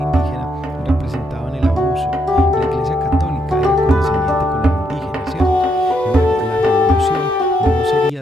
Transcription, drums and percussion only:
0.14 tombak dum
0.64 tombak tek
0.89 tombak dum
1.14 tombak tek
1.38 tombak ka
1.63 tombak dum
2.13 tombak tek
2.38 tombak dum
2.63 tombak tek
2.88 tombak ka
3.12 tombak dum
3.63 tombak tek
3.89 tombak dum
4.14 tombak tek
4.40 tombak ka
4.64 tombak dum
4.90 tombak tek
5.02 tombak ka
5.14 tombak tek
5.27 tombak ka
5.40 tombak dum
5.64 tombak tek
5.90 tombak ka
6.14 tombak dum
6.65 tombak tek
6.90 tombak dum
7.15 tombak tek
7.42 tombak ka
7.66 tombak dum

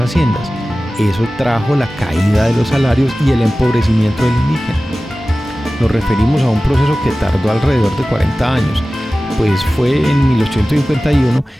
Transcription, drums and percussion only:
0.06 floor tom
0.15 kick, mid tom
0.33 floor tom
0.60 floor tom
0.70 mid tom
1.99 snare
2.17 snare
2.35 kick, crash
2.53 snare, crash
2.71 snare, crash
2.90 kick, crash
3.08 crash
3.27 kick, crash
3.45 snare, crash
3.64 crash
3.82 kick, crash
4.01 crash
4.19 snare, crash
4.37 kick, crash
4.56 crash
4.74 kick, crash
4.93 snare, crash
5.11 crash
5.28 kick, crash
5.38 snare
5.47 snare, crash
5.65 snare, crash
5.83 kick, crash
6.01 crash
6.19 kick, crash
6.37 snare, crash
6.55 crash
6.74 kick, crash
6.92 snare, crash
7.10 snare, crash
7.28 kick, crash
7.47 crash
7.65 kick, crash
7.84 snare, crash
8.02 crash
8.20 kick, crash
8.30 snare
8.38 snare, crash
8.57 snare, crash
8.75 kick, crash
8.94 crash
9.11 kick, crash
9.30 snare, crash
9.49 crash
9.67 kick, crash
9.77 snare
9.86 snare, crash
10.04 snare, crash
10.22 kick, crash
10.40 crash
10.58 kick, crash
10.76 snare, crash
10.94 crash
11.13 kick, crash
11.22 snare
11.31 snare, crash

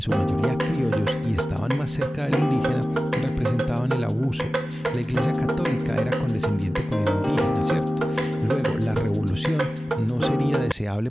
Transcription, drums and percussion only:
0.12 shaker
0.29 shaker
0.60 finger snap, cross-stick, shaker
0.74 shaker
0.93 shaker
1.07 finger snap, cross-stick
1.24 shaker
1.38 shaker
1.56 shaker
1.70 finger snap, cross-stick
1.87 shaker
2.01 shaker
2.19 shaker
2.33 finger snap, cross-stick
2.51 shaker
2.65 shaker
2.82 shaker
3.13 finger snap, cross-stick, shaker
3.27 shaker
3.45 shaker
3.76 shaker
3.91 shaker
4.09 shaker
4.39 finger snap, cross-stick, shaker
4.54 finger snap, cross-stick, shaker
4.71 shaker
4.85 finger snap, cross-stick
5.03 shaker
5.17 shaker
5.34 shaker
5.65 finger snap, cross-stick, shaker
5.79 shaker
5.98 shaker
6.12 finger snap, cross-stick
6.29 shaker
6.43 shaker
6.61 shaker
6.75 finger snap, cross-stick
6.92 shaker
7.06 shaker
7.24 shaker
7.37 finger snap, cross-stick
7.56 shaker
7.69 shaker
7.87 shaker
8.01 shaker
8.18 finger snap, cross-stick, shaker
8.32 shaker
8.51 shaker
8.64 finger snap, cross-stick, shaker
8.81 shaker
8.96 shaker
9.14 shaker
9.27 shaker
9.44 finger snap, cross-stick, shaker
9.59 finger snap, cross-stick, shaker
9.77 shaker
9.91 shaker
10.09 shaker
10.23 shaker
10.40 shaker

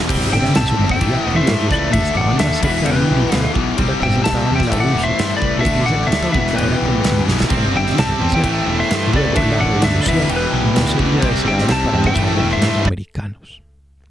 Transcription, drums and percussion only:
0.09 kick, crash
0.45 snare
0.55 snare, crash
0.89 kick
1.01 kick, crash
1.47 snare, crash
1.71 kick
1.93 kick, crash
2.39 snare, crash
2.63 kick, crash
2.86 crash
3.32 snare, crash
3.55 kick
3.78 kick, crash
4.25 snare, crash
4.60 kick, snare
4.72 kick, crash
5.19 snare, crash
5.42 kick
5.65 kick, crash
6.12 snare, crash
6.34 kick
6.47 snare
6.58 crash
7.04 snare, crash
7.28 snare
7.40 snare
7.50 kick, crash
7.87 snare
7.98 snare, crash
8.32 kick
8.44 kick, crash
8.91 snare, crash
9.13 kick
9.36 kick, crash
9.82 snare, crash
10.06 kick, crash
10.29 crash
10.76 snare, crash
10.99 kick
11.22 kick, crash
11.59 snare
11.68 snare, crash
12.04 kick
12.16 kick, crash
12.62 snare, crash
12.85 kick

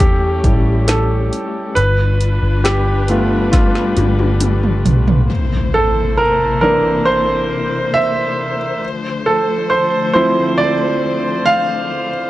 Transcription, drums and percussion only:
0.00 kick, closed hi-hat
0.44 kick, closed hi-hat
0.88 snare, closed hi-hat
1.33 closed hi-hat
1.76 closed hi-hat
2.21 closed hi-hat
2.65 snare, closed hi-hat
3.08 closed hi-hat
3.53 kick, snare, closed hi-hat
3.75 snare
3.97 closed hi-hat, high tom
4.19 high tom
4.40 closed hi-hat, mid tom
4.63 mid tom
4.85 closed hi-hat, floor tom
5.08 floor tom

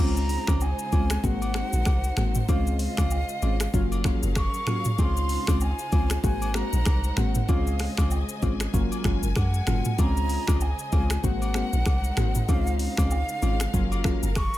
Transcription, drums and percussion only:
0.17 shaker
0.29 open hi-hat, shaker
0.47 finger snap, kick, cross-stick, high agogo, shaker
0.61 low woodblock, shaker
0.79 shaker
0.92 kick, high agogo, shaker
1.10 finger snap, cross-stick, shaker
1.24 kick, shaker
1.42 high agogo, shaker
1.54 finger snap, cross-stick, shaker
1.73 shaker
1.85 finger snap, kick, cross-stick, high agogo, shaker
2.04 shaker
2.17 finger snap, cross-stick, mid tom, shaker
2.35 mid tom, shaker
2.49 kick, high agogo, shaker
2.67 shaker
2.79 open hi-hat, shaker
2.97 finger snap, kick, cross-stick, high agogo, shaker
3.11 low woodblock, shaker
3.29 shaker
3.42 high agogo, shaker
3.60 finger snap, cross-stick, shaker
3.74 kick, shaker
3.92 high agogo, shaker
4.04 finger snap, kick, cross-stick, shaker
4.23 shaker
4.35 finger snap, kick, cross-stick, high agogo, shaker
4.54 shaker
4.67 finger snap, cross-stick, mid tom, shaker
4.85 mid tom, shaker
4.98 kick, high agogo, shaker
5.17 shaker
5.29 open hi-hat, shaker
5.47 finger snap, kick, cross-stick, high agogo, shaker
5.61 low woodblock, shaker
5.79 shaker
5.92 kick, high agogo, shaker
6.10 finger snap, cross-stick, shaker
6.24 kick, shaker
6.42 high agogo, shaker
6.54 finger snap, cross-stick, shaker
6.73 shaker
6.85 finger snap, kick, cross-stick, high agogo, shaker
7.04 shaker
7.17 finger snap, cross-stick, mid tom, shaker
7.35 mid tom, shaker
7.49 kick, high agogo, shaker
7.67 shaker
7.79 finger snap, cross-stick, open hi-hat, shaker
7.97 finger snap, kick, cross-stick, high agogo, shaker
8.11 low woodblock, shaker
8.29 shaker
8.42 kick, high agogo, shaker
8.60 finger snap, cross-stick, shaker
8.74 kick, shaker
8.92 high agogo, shaker
9.04 finger snap, kick, cross-stick, shaker
9.23 shaker
9.36 finger snap, kick, cross-stick, high agogo, shaker
9.54 shaker
9.67 finger snap, cross-stick, mid tom, shaker
9.85 mid tom, shaker
9.99 kick, high agogo, shaker
10.17 shaker
10.29 open hi-hat, shaker
10.47 finger snap, kick, cross-stick, high agogo, shaker
10.61 low woodblock, shaker
10.79 shaker
10.92 kick, high agogo, shaker
11.10 finger snap, cross-stick, shaker
11.24 kick, shaker
11.42 high agogo, shaker
11.54 finger snap, cross-stick, shaker
11.73 shaker
11.86 finger snap, kick, cross-stick, high agogo, shaker
12.04 shaker
12.17 finger snap, cross-stick, mid tom, shaker
12.35 mid tom, shaker
12.49 kick, high agogo, shaker
12.67 shaker
12.79 open hi-hat, shaker
12.97 finger snap, kick, cross-stick, high agogo, shaker
13.11 low woodblock, shaker
13.29 shaker
13.42 high agogo, shaker
13.60 finger snap, cross-stick, shaker
13.74 kick, shaker
13.92 high agogo, shaker
14.04 finger snap, kick, cross-stick, shaker
14.23 shaker
14.35 finger snap, kick, cross-stick, high agogo, shaker
14.54 shaker

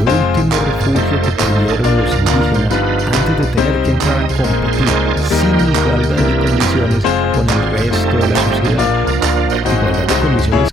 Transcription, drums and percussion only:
0.10 tambourine
0.37 tambourine
0.52 clap, tambourine
0.81 tambourine
0.96 tambourine
1.24 tambourine
1.39 clap, tambourine
1.68 tambourine
1.84 tambourine
2.11 tambourine
2.27 clap, tambourine
2.54 tambourine
2.71 tambourine
2.99 tambourine
3.14 clap, tambourine
3.43 tambourine
3.58 tambourine
3.85 tambourine
4.01 clap, tambourine
4.29 tambourine
4.44 tambourine
4.73 tambourine
4.87 clap, tambourine
5.17 tambourine
5.32 tambourine
5.59 tambourine
5.76 clap, tambourine
6.03 tambourine
6.17 tambourine
6.47 tambourine
6.61 clap, tambourine
6.91 tambourine
7.06 tambourine
7.34 tambourine
7.49 clap, tambourine
7.77 tambourine
7.93 tambourine
8.21 tambourine
8.36 clap, tambourine
8.65 tambourine
8.79 tambourine
9.07 tambourine
9.23 clap, tambourine
9.50 tambourine
9.66 tambourine
9.94 tambourine
10.10 clap, tambourine
10.39 tambourine

